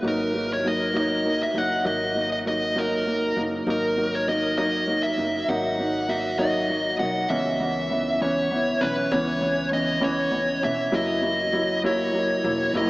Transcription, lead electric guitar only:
0.08 A#4
0.53 C#5
0.67 D#5
0.97 D#5
1.43 E5
1.58 F#5
1.86 D#5
2.32 D#5
2.48 D#5
2.78 A#4
3.70 A#4
4.15 C#5
4.29 D#5
4.58 D#5
5.03 E5
5.49 F#5
6.10 E5
6.39 D#5
6.99 F#5
7.29 E5
8.22 C#5
8.81 B4
9.12 C#5
9.73 D#5
10.04 C#5
10.64 E5
10.95 D#5
11.86 C#5
12.77 D#5

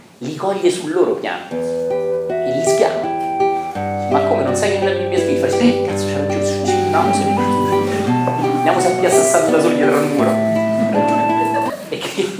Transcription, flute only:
1.51 B4
2.30 E5
3.04 G5
3.75 F#5
4.11 E5
4.46 D5
4.82 C5
5.17 B4
5.88 D5
6.65 G5
7.37 B5
8.08 A5
8.43 G5
8.79 F#5
9.14 E5
9.47 D5
10.19 E5
10.94 A5

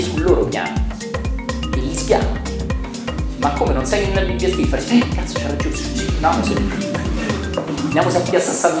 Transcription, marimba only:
0.18 D4
0.28 A#3
0.52 A#3
0.66 A3
0.90 G3
1.01 A#4
1.25 C4
1.39 A#3
1.63 D#4
1.74 C4
1.98 C4
2.12 A#3
2.36 G3
2.46 A#4
2.70 C4
2.84 A#3
3.08 D#4
3.19 C4
3.43 C4
3.57 A#3
3.81 G3
3.91 A#4
4.15 C4
4.29 A#3
4.53 D#4
4.63 D#4
4.88 D#4
5.02 D4
5.26 A#3
5.36 D5
5.61 D#4
5.74 D4
5.99 G4
6.09 D#4
6.33 D#4
6.47 D4
6.71 A#3
6.81 D5
7.05 D#4
7.19 D4
7.43 G4
7.54 D#4
7.78 D#4
7.92 D4
8.16 A#3
8.26 D5

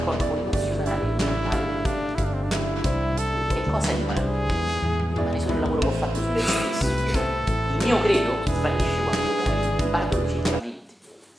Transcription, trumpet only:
Already playing: G#4
0.87 E4
1.20 E4
1.86 D4
2.15 E4
2.25 D4
2.34 C4
2.43 D4
2.53 E4
3.19 A4
4.17 G#4
6.15 E4
6.82 B4
7.15 A4
7.81 A4
8.48 G#4

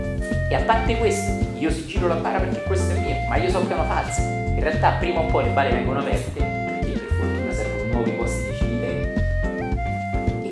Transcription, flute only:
Already playing: D5
0.19 D#5
0.75 G5
0.87 F5
2.53 D5
2.96 F5
3.51 A5
3.66 G5
4.09 F5
4.62 D#5
5.04 F5
6.40 F5
6.83 D5
6.96 A#4
7.38 C5
7.94 A#4
8.07 C5
8.51 D5
9.04 D#5
9.61 G5
9.76 F5

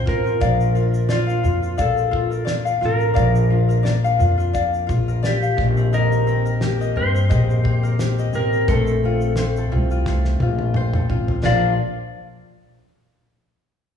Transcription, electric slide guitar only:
0.08 A#4
1.12 F4
1.82 A4
2.85 A#4
5.27 G4
5.94 A#4
6.97 C5
8.35 A#4
8.69 A4
11.46 D5

